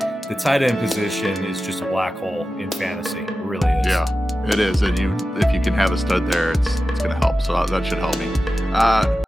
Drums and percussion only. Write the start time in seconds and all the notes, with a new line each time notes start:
0.01 closed hi-hat
0.23 closed hi-hat
0.46 closed hi-hat
0.69 closed hi-hat
0.91 snare, closed hi-hat
1.14 closed hi-hat
1.25 cross-stick
1.36 closed hi-hat
1.59 closed hi-hat
2.72 snare
3.06 cross-stick
3.28 cross-stick
3.62 kick, closed hi-hat
3.84 closed hi-hat
4.07 closed hi-hat
4.29 closed hi-hat
4.52 snare, closed hi-hat
4.74 kick, closed hi-hat
4.86 cross-stick
4.97 closed hi-hat
5.19 closed hi-hat
5.42 kick, closed hi-hat
5.64 closed hi-hat
5.87 closed hi-hat
6.10 closed hi-hat
6.32 snare, closed hi-hat
6.55 kick, closed hi-hat
6.66 cross-stick
6.77 closed hi-hat
6.89 cross-stick
7.00 closed hi-hat
7.22 kick, closed hi-hat
7.45 closed hi-hat
7.68 closed hi-hat
7.90 closed hi-hat
8.13 snare, closed hi-hat
8.35 kick, closed hi-hat
8.47 cross-stick
8.58 closed hi-hat
8.80 closed hi-hat
9.03 kick, closed hi-hat